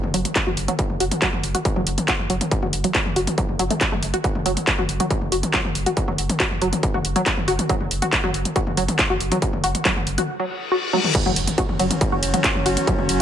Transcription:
0.04 F#1, mid tom
0.14 F#1 F#3, open hi-hat
0.25 closed hi-hat, mid tom
0.36 kick, clap, closed hi-hat
0.47 F#1 F#4, mid tom
0.57 F#1, open hi-hat
0.68 F#3, closed hi-hat, mid tom
0.79 kick, closed hi-hat
0.90 F#1, mid tom
1.00 F#1 F#4, open hi-hat
1.11 closed hi-hat, mid tom
1.22 F#3, kick, clap, closed hi-hat
1.33 F#1, mid tom
1.43 F#1, open hi-hat
1.55 F#4, closed hi-hat, mid tom
1.65 kick, closed hi-hat
1.76 F#1 F#3, mid tom
1.87 F#1, open hi-hat
1.98 closed hi-hat, mid tom
2.08 F#4, kick, clap, closed hi-hat
2.19 F#1, mid tom
2.30 F#1 F#3, open hi-hat
2.41 closed hi-hat, mid tom
2.51 kick, closed hi-hat
2.63 F#1 F#4, mid tom
2.73 F#1, open hi-hat
2.84 F#3, closed hi-hat, mid tom
2.95 kick, clap, closed hi-hat
3.06 F#1, mid tom
3.16 F#1 F#4, open hi-hat
3.27 closed hi-hat, mid tom
3.38 F#3, kick, closed hi-hat
3.49 F#1, mid tom
3.59 F#1 F#3, open hi-hat
3.70 A3, closed hi-hat, mid tom
3.81 kick, clap, closed hi-hat
3.92 F#1 A3, mid tom
4.03 F#1, open hi-hat
4.14 F#4, closed hi-hat, mid tom
4.24 F#4, kick, closed hi-hat
4.35 F#1, mid tom
4.46 F#1 F#3, open hi-hat
4.57 closed hi-hat, mid tom
4.67 kick, clap, closed hi-hat
4.78 F#1 F#4, mid tom
4.89 F#1, open hi-hat
5.00 F#3, closed hi-hat, mid tom
5.10 kick, closed hi-hat
5.22 F#1, mid tom
5.32 F#1 F#4, open hi-hat
5.43 closed hi-hat, mid tom
5.54 F#3, kick, clap, closed hi-hat
5.65 F#1, mid tom
5.75 F#1, open hi-hat
5.86 F#4, closed hi-hat, mid tom
5.97 kick, closed hi-hat
6.08 F#1 F#3, mid tom
6.18 F#1, open hi-hat
6.29 closed hi-hat, mid tom
6.40 F#4, kick, clap, closed hi-hat
6.51 F#1, mid tom
6.62 F#1 F#3, open hi-hat
6.73 closed hi-hat, mid tom
6.83 kick, closed hi-hat
6.94 F#1 F#4, mid tom
7.05 F#1, open hi-hat
7.16 F#3, closed hi-hat, mid tom
7.26 kick, clap, closed hi-hat
7.37 F#1, mid tom
7.48 F#1 F#4, open hi-hat
7.59 closed hi-hat, mid tom
7.69 F#3, kick, closed hi-hat
7.81 F#1, mid tom
7.91 F#1, open hi-hat
8.02 F#4, closed hi-hat, mid tom
8.13 kick, clap, closed hi-hat
8.24 F#1 F#3, mid tom
8.34 F#1, open hi-hat
8.45 closed hi-hat, mid tom
8.56 F#4, kick, closed hi-hat
8.67 F#1, mid tom
8.77 F#1 F#3, open hi-hat
8.88 closed hi-hat, mid tom
8.99 kick, clap, closed hi-hat
9.10 F#1 F#4, mid tom
9.20 F#1, open hi-hat
9.32 F#3, closed hi-hat, mid tom
9.42 kick, closed hi-hat
9.53 F#1, mid tom
9.64 F#1 F#4, open hi-hat
9.75 closed hi-hat, mid tom
9.85 F#3, kick, clap, closed hi-hat
9.96 F#1, mid tom
10.07 F#1, open hi-hat
10.18 F#4, closed hi-hat, mid tom
10.28 reverse cymbal
10.40 F#3
10.72 F#4
10.93 F#3, high tom
11.04 mid tom
11.15 F#3 C#4, kick, closed hi-hat, ride, crash, impact
11.26 F#1 F#3, mid tom
11.36 F#1, open hi-hat, ride
11.47 closed hi-hat, mid tom
11.58 F#4, kick, closed hi-hat, ride
11.69 F#1, mid tom
11.79 F#1 F#3, open hi-hat, ride
11.91 closed hi-hat, mid tom
12.01 kick, closed hi-hat, ride
12.12 F#1 F#4, mid tom
12.23 F#1, open hi-hat, ride
12.34 F#3, closed hi-hat, mid tom
12.44 kick, clap, closed hi-hat, ride
12.55 F#1, mid tom
12.66 F#1 F#4, open hi-hat, ride
12.77 closed hi-hat, mid tom
12.87 F#3, kick, closed hi-hat, ride
12.98 F#1, mid tom
13.09 F#1, open hi-hat, ride

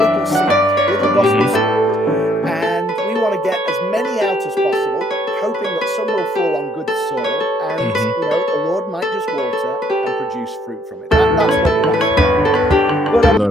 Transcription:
Already playing: F#2 E3 F#3 D4 B4 D5 E5 G5
0.15 E5
0.30 E3 F#3 D4 F#5
0.35 F#5
0.47 G2 D5
0.77 C#5
0.88 B4
1.00 G3 B3 D4 D5
1.20 G4
1.37 G3 B3 D4 B4
1.53 A2 A4
1.72 A4 B4
1.89 G4 A4
2.07 E3 A3 C#4
2.43 E3 A3 C#4
2.62 A4
2.89 B4
2.98 C#5
3.15 A4
3.44 B4
3.52 C#5
3.68 B4
3.96 A4
4.05 B4
4.21 G4
4.57 G4
4.72 A4
5.01 B4
5.10 C#5
5.27 A4
5.54 B4
5.64 C#5
5.81 B4
6.08 A4
6.18 B4
6.35 G4
6.88 A4
7.17 B4
7.24 C#5
7.40 A4
7.70 B4
7.78 C#5
7.95 B4
8.22 A4
8.31 C#5
8.48 A4
9.02 A4
9.28 B4
9.38 C#5
9.53 A4
9.82 B4
9.89 G4
10.06 A4
11.11 A1 A2 A4, bodhran
11.30 E3, bodhran
11.40 B4
11.48 C#4 C#5, bodhran
11.57 bodhran
11.65 E4 A4 B4, bodhran
11.69 A4
11.83 E3, bodhran
11.93 B4
12.00 E4 C#5, bodhran
12.10 bodhran
12.17 G1 G2 B4, bodhran
12.36 D3, bodhran
12.45 A4
12.52 B3 B4, bodhran
12.57 B4
12.63 bodhran
12.70 D4 G4, bodhran
12.89 D3, bodhran
13.06 D4 G4, bodhran
13.15 bodhran
13.23 A1 A2 A4 B4, bodhran
13.27 A4

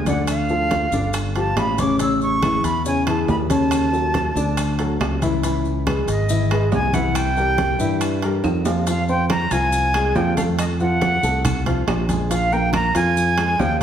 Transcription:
Already playing: D2
0.06 D3 D4 D5 F#5, high conga, high timbale, maracas
0.27 F5, high conga, high timbale, claves, maracas
0.49 F3 F4 A4, high conga, maracas
0.71 high conga, high timbale, low timbale, maracas
0.92 G1 D3 D4 D5, high conga, maracas
1.13 high conga, high timbale, claves, maracas
1.35 F3 F4 G4 A5, high conga, high timbale, maracas
1.56 A1 B5, high conga, high timbale, low timbale, claves, maracas
1.78 C#3 C#4 C#5 D6, high conga, high timbale, maracas
1.99 C#3 C#4 C#5 E6, high conga, high timbale, maracas
2.21 C#6, high conga, maracas
2.43 E3 E4 G#4, high conga, high timbale, low timbale, claves, maracas
2.64 E2 B5, high timbale, maracas
2.86 C#3 C#4 C#5 G#5, high conga, maracas
3.07 E3 E4 G#4 A5, high conga, high timbale, claves, maracas
3.28 D#2 B5, high conga, low timbale, maracas
3.50 C#3 C#4 C#5 A5, high conga, high timbale, maracas
3.71 high conga, high timbale, claves, maracas
3.93 F#3 F#4 A4, high conga, maracas
4.14 high conga, high timbale, low timbale, maracas
4.36 D2 D3 D4 D5, high conga, maracas
4.57 high conga, high timbale, claves, maracas
4.79 F#3 F#4 A4, high conga, high timbale, maracas
5.00 C#2, high conga, high timbale, low timbale, claves, maracas
5.22 E3 E4 E5, high conga, high timbale, maracas
5.43 E3 E4 E5, high conga, high timbale, maracas
5.65 high conga, maracas
5.87 G#3 G#4 B4, high conga, high timbale, low timbale, claves, maracas
6.07 G#1 D#5, high timbale, maracas
6.29 E3 E4 E5, high conga, maracas
6.51 G#3 G#4 B4, high conga, high timbale, claves, maracas
6.72 C2 G#5, high conga, low timbale, maracas
6.93 E3 E4 E5 F#5, high conga, high timbale, maracas
7.15 G5, high conga, high timbale, claves, maracas
7.37 G3 G4 A#4, high conga, maracas
7.58 high conga, high timbale, low timbale, maracas
7.79 G2 E3 E4 E5, high conga, maracas
8.01 high conga, high timbale, claves, maracas
8.22 G3 G4 A#4, high conga, high timbale, maracas
8.44 F2, high conga, high timbale, claves, maracas
8.65 F3 F4 F5, low timbale, maracas
8.87 F3 F4 F5, high conga, high timbale, maracas
9.08 C4 C5 G5 C6, high conga, maracas
9.29 A#5, high conga, high timbale, low timbale, claves, maracas
9.51 C2 F3 F4 F5 G#5, high timbale, maracas
9.72 high conga, maracas
9.94 G#3 G#4 G#5, high conga, high timbale, claves, maracas
10.15 F2 F3 F4 F5 G5, high conga, low timbale, maracas
10.37 A3 A4 F5 A5, high conga, high timbale, maracas
10.58 D#5, high conga, high timbale, claves, maracas
10.80 F3 F4 F#5, high conga, maracas
11.01 high conga, high timbale, low timbale, maracas
11.23 C2 A3 A4 A5, high conga, maracas
11.45 high conga, low conga, high timbale, claves, maracas
11.66 F3 F4 F5, high conga, low conga, high timbale, maracas
11.87 A#1, high conga, high timbale, low timbale, claves, maracas
12.09 G#3 G#4 G#5, high conga, high timbale, maracas
12.30 F3 F4 F5, high conga, high timbale, maracas
12.51 A#3 A#4 G5 A#5, high conga, maracas
12.73 A#5, high conga, high timbale, low timbale, claves, maracas
12.95 F2 F3 F4 F5 G#5, high timbale, maracas
13.17 high conga, maracas
13.38 G#3 G#4 G#5, high conga, high timbale, claves, maracas
13.59 D#2 F3 F4 F5 G5, high conga, low timbale, maracas

